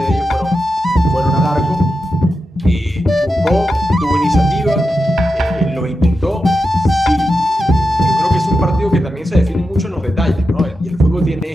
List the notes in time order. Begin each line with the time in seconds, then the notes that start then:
Already playing: A5
0.08 G5, taiko, taiko low-mid, taiko high
0.30 taiko rim, taiko
0.42 G5, taiko high
0.52 A5, taiko high
0.84 B5, taiko high
0.95 A5, taiko, taiko high
1.05 taiko low-mid, taiko mid
1.26 taiko low-mid, taiko mid, taiko high
1.37 taiko low-mid, taiko mid, taiko high
1.58 taiko low-mid, taiko mid
1.70 taiko high
1.80 taiko low-mid, taiko mid, taiko high
2.03 taiko high
2.12 taiko low-mid, taiko mid, taiko high
2.22 taiko low-mid, taiko mid, taiko high
2.56 taiko high
2.63 taiko, taiko low-mid, taiko high
2.75 taiko low-mid
2.86 taiko low-mid
2.96 taiko low-mid, taiko high
3.06 D5, taiko low-mid, taiko high
3.27 E5, taiko low-mid
3.37 taiko low-mid, taiko high
3.47 G5, taiko rim, taiko, taiko high
3.69 A5, taiko rim, taiko
3.82 taiko high
3.90 B5, taiko low-mid, taiko high
3.98 D6
4.04 B5
4.10 taiko low-mid
4.24 A5, taiko high
4.34 G5, taiko, taiko mid, taiko high
4.44 taiko mid
4.56 taiko mid
4.66 E5, taiko mid, taiko high
4.76 E5, taiko mid, taiko high
4.97 taiko mid
5.08 taiko mid, taiko high
5.18 taiko rim, taiko, taiko high
5.39 taiko rim, taiko
5.50 taiko high
5.61 taiko mid, taiko high
5.81 taiko mid
5.92 taiko high
6.01 taiko, taiko low-mid, taiko high
6.12 taiko low-mid
6.23 taiko low-mid
6.34 taiko high
6.43 G5, taiko low-mid, taiko high
6.64 A5, taiko low-mid
6.75 taiko low-mid, taiko high
6.85 G5, taiko, taiko low-mid, taiko high
7.06 taiko rim, taiko
7.18 G5, taiko high
7.28 A5, taiko high
7.59 G5, taiko high
7.68 A5, taiko, taiko low-mid, taiko mid, taiko high
7.99 taiko low-mid, taiko mid, taiko high
8.11 taiko high
8.31 taiko low-mid, taiko mid
8.42 taiko high
8.51 taiko, taiko low-mid, taiko mid, taiko high
8.61 taiko low-mid, taiko mid
8.73 taiko, taiko high
8.84 taiko high
8.93 taiko low-mid, taiko mid, taiko high
9.25 taiko high
9.35 taiko, taiko low-mid, taiko high
9.55 taiko low-mid, taiko high
9.76 taiko low-mid, taiko high
9.97 taiko low-mid
10.08 taiko low-mid, taiko high
10.18 taiko, taiko high
10.28 taiko low-mid
10.38 taiko, taiko high
10.49 taiko low-mid, taiko high
10.59 taiko low-mid, taiko high
10.80 taiko high
10.91 taiko high
11.00 taiko, taiko mid, taiko high
11.20 taiko mid, taiko high